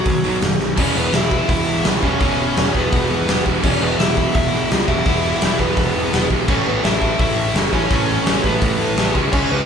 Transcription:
Already playing: F#3 F#4
0.05 B1 B2 D#3 F#3, kick, open hi-hat
0.24 B1 B2 D#3 F#3 B3, open hi-hat
0.42 F#1 B2 D#3 F#3, snare, open hi-hat
0.59 B1 B2 D#3 F#3, snare
0.76 E1 E2 B2 E3 G#3 B3 E4, kick, crash
0.80 C#4 C#5
0.96 E1 B3 B4
1.13 E1 E4 E5, snare, open hi-hat
1.29 E3 G#3 B3 E4, kick
1.49 E1 E4 E5, kick, open hi-hat
1.68 E1
1.84 C#2 E3 G#3 B3, snare, open hi-hat
1.88 E4
2.02 E1 E2 B2 E3 C#4 C#5, kick
2.19 E1 E2 B2 E3 G#3 B3, kick, open hi-hat
2.23 E4
2.57 E1, snare, open hi-hat
2.74 E1 E3 G#3 B3 E4 B4, kick
2.92 E1, kick, open hi-hat
3.10 E2
3.27 E1 E3 G#3 B3 E4, snare, open hi-hat
3.45 E1 E2 B2 E3, kick
3.62 E1 E2 B2 E3 G#3 B3 C#4 C#5, kick, crash
3.66 E3 E4
3.81 E1 B3 B4
3.99 E1 E4 E5, snare, open hi-hat
4.17 E3 G#3 B3 E4, kick
4.35 E1 E4 E5, kick, open hi-hat
4.52 E1
4.69 C#2 E3 G#3 B3, snare, open hi-hat
4.74 E4
4.88 E1 E2 B2 E3 E4 E5, kick
5.05 E1 E2 B2 E3 G#3 B3, kick, open hi-hat
5.10 E4
5.41 E1, snare, open hi-hat
5.59 E1 E3 G#3 B3 E4 B4, kick
5.77 E1, kick, open hi-hat
5.95 E2
6.11 E1 E3 G#3 B3 E4, snare, open hi-hat
6.30 B1 E2 B2 E3, kick
6.46 A1 A2 E3 A3 C#4 E4 C#5, kick, crash
6.51 A3
6.66 A1 B3 B4
6.83 A1 E4 E5, snare, open hi-hat
7.00 A2 E3 A3 C#4 E4, kick
7.19 A1 E4 E5, kick, open hi-hat
7.36 A1
7.54 F#1 A2 E3 A3 C#4 E4, snare, open hi-hat
7.73 A1 A2 E3 A3 C#4 C#5, kick
7.89 A1 A2 E3 A3 C#4 E4, kick, open hi-hat
8.25 A1, snare, open hi-hat
8.44 A1 E3 A3 B3 C#4 E4 B4, kick
8.48 A2
8.62 A1, kick, open hi-hat
8.79 A2
8.96 A1 A2 E3 A3 C#4 E4, snare, open hi-hat
9.13 C#2 C#3 G#3 C#4, kick
9.18 E4
9.32 C#2 C#4 C#5, kick, crash
9.51 C#2 B3 B4

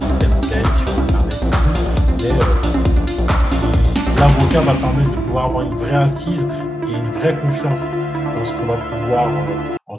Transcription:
0.09 C2 C4, closed hi-hat
0.21 G4, kick, closed hi-hat
0.32 C2 E4, closed hi-hat
0.43 G4, open hi-hat, high conga
0.54 C2, closed hi-hat
0.65 E4, kick, clap, closed hi-hat
0.76 C4, closed hi-hat
0.87 C2 G4, open hi-hat
0.98 C2 E4, closed hi-hat, high conga
1.09 F4, kick, closed hi-hat
1.20 A#1, closed hi-hat
1.31 D4, open hi-hat
1.42 A#1 C4
1.53 F4, kick, clap, closed hi-hat
1.64 D4, closed hi-hat
1.75 A#1 F4, open hi-hat
1.86 A#1, closed hi-hat
1.97 D4, kick, closed hi-hat
2.08 A#1 C4, closed hi-hat
2.19 F4, open hi-hat
2.30 A#1 D4, closed hi-hat
2.41 F4, kick, clap, closed hi-hat
2.52 closed hi-hat
2.63 A#1 D4, open hi-hat
2.74 A#1 C4, closed hi-hat, high conga
2.85 F4, kick, closed hi-hat
2.96 A#1 D4, closed hi-hat
3.07 F4, open hi-hat
3.18 A#1, closed hi-hat
3.29 D4, kick, clap, closed hi-hat
3.40 C4, closed hi-hat
3.51 A#1 F4, open hi-hat, high conga
3.62 A#1 D4, closed hi-hat
3.74 F4, kick, closed hi-hat
3.85 A#1, open hi-hat
3.96 D4, snare, open hi-hat, high conga
4.07 A#1 C4, closed hi-hat
4.18 F4, kick, snare, clap, closed hi-hat
4.29 D4, snare, closed hi-hat
4.40 F2 F4, open hi-hat
4.51 A#1, snare, high conga
4.62 D2 D3 F4 E5, crash, impact
4.84 E4
4.95 D4
5.06 F4
5.17 E4
5.28 F4
5.50 E4
5.61 D4
5.72 F4
5.83 E4
5.94 F4
6.16 E4
6.27 D4
6.38 F4
6.49 E4
6.60 F4
6.82 E4
6.93 D4
7.04 F4
7.16 E4
7.27 F4
7.49 E4
7.60 D4
7.71 F4
7.82 E4
7.93 F4
8.15 E4
8.26 D4
8.37 F4
8.48 E4
8.59 F4
8.81 E4
8.92 D4
9.03 F4
9.14 E4
9.25 F4
9.47 E4
9.58 D4
9.69 F4

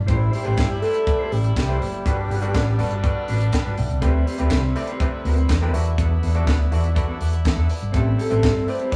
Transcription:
0.06 A1 A3 E4 G4 B4 C5, kick, closed hi-hat
0.11 C3 G3 E4
0.19 muted clean electric guitar stroke
0.30 E4 G4 C5, open hi-hat
0.34 G4
0.44 A1 A3 E4 G4 B4 C5, closed hi-hat
0.56 G1 E4 G4 C5, kick, snare, clap, closed hi-hat
0.69 muted clean electric guitar stroke
0.82 A3 E4 G4 A4 B4 C5, muted clean electric guitar stroke, open hi-hat
0.94 E4 G4 D5, closed hi-hat
1.06 A3 E4 G4 B4 D5, muted clean electric guitar stroke, kick, closed hi-hat
1.19 E4 G4 C5
1.31 A1 G4, muted clean electric guitar stroke, open hi-hat
1.44 muted clean electric guitar stroke, closed hi-hat
1.56 C2 G4, muted clean electric guitar stroke, kick, snare, clap, closed hi-hat
1.68 A3 E4 G4 B4 C5
1.81 F#1 G4, muted clean electric guitar stroke, open hi-hat
1.93 muted clean electric guitar stroke, closed hi-hat
2.05 G1 D3 G3 B3 D4 F#4 A4 B4, kick, closed hi-hat
2.19 muted clean electric guitar stroke
2.30 G1 D4 F#4 B4, open hi-hat
2.42 G3 D4 F#4 A4 B4 D5, closed hi-hat
2.54 A1 D4 F#4 B4, kick, snare, clap, closed hi-hat
2.67 muted clean electric guitar stroke
2.78 G1 G3 D4 F#4 A4 B4, muted clean electric guitar stroke, open hi-hat
2.91 D4 F#4 D5, closed hi-hat
3.03 G3 D4 F#4 A4 B4, muted clean electric guitar stroke, kick, closed hi-hat
3.17 muted clean electric guitar stroke
3.28 A1 D4 F#4 B4, open hi-hat
3.41 muted clean electric guitar stroke, closed hi-hat
3.52 G5 B5, muted clean electric guitar stroke, kick, snare, clap, closed hi-hat
3.65 G1 D4 F#4 B4
3.77 B1 E5 G5, muted clean electric guitar stroke, open hi-hat
3.89 C2, muted clean electric guitar stroke, closed hi-hat
4.01 D2 C3 D3 A3 C4 E4 G4 B4, kick, closed hi-hat
4.14 muted clean electric guitar stroke
4.25 C4 G4 B4, open hi-hat
4.38 D2 D3 A3 C4 E4 G4 B4, closed hi-hat
4.50 C2 C4 G4 B4, kick, snare, clap, closed hi-hat
4.63 muted clean electric guitar stroke
4.75 D3 A3 C4 E4 G4 D5, muted clean electric guitar stroke, open hi-hat
4.87 C4 G4 C5, closed hi-hat
5.00 D3 A3 C4 E4 G4 B4, kick, closed hi-hat
5.13 muted clean electric guitar stroke
5.25 D2 C4 G4 B4, open hi-hat
5.37 muted clean electric guitar stroke, closed hi-hat
5.49 E2, muted clean electric guitar stroke, kick, snare, clap, closed hi-hat
5.61 D3 A3 C4 E4 G4 B4
5.74 E2 D3 E3 A3 E4 F#4 A4 D5, muted clean electric guitar stroke, open hi-hat
5.86 muted clean electric guitar stroke, closed hi-hat
5.98 E2 B3 D4 A4, kick, closed hi-hat
6.10 muted clean electric guitar stroke
6.22 E2 B3 D4 A4, open hi-hat
6.35 E3 B3 D4 E4 F#4 A4 D5, closed hi-hat
6.46 D2 B3 D4 A4, kick, snare, clap, closed hi-hat
6.59 muted clean electric guitar stroke
6.70 E2 E3 E4 F#4 A4 D5, muted clean electric guitar stroke, open hi-hat
6.82 B3 D4 B4, closed hi-hat
6.94 E3 E4 F#4 A4 D5, muted clean electric guitar stroke, kick, closed hi-hat
7.07 B3 D4 A4
7.18 E2 D5 F#5, muted clean electric guitar stroke, open hi-hat
7.31 muted clean electric guitar stroke, closed hi-hat
7.43 E3 E5, muted clean electric guitar stroke, kick, clap, closed hi-hat
7.47 snare
7.56 E2 B3 D4 A4
7.69 B4 D5, muted clean electric guitar stroke, open hi-hat
7.80 G1, muted clean electric guitar stroke, closed hi-hat
7.92 A1 C3 G3 A3 C4 E4 G4 A4, kick, closed hi-hat
7.96 G4 B4 C5
8.04 muted clean electric guitar stroke
8.17 C4 G4 A4, open hi-hat
8.30 A1 A3 C4 E4 G4 A4 B4 C5, closed hi-hat
8.43 G1 C4 G4 A4, kick, snare, clap, closed hi-hat
8.55 muted clean electric guitar stroke
8.67 A3 E4 G4 B4 C5 D5, muted clean electric guitar stroke, open hi-hat
8.79 C4 G4 B4, closed hi-hat
8.91 A3 E4 G4 B4 D5, muted clean electric guitar stroke, kick, closed hi-hat

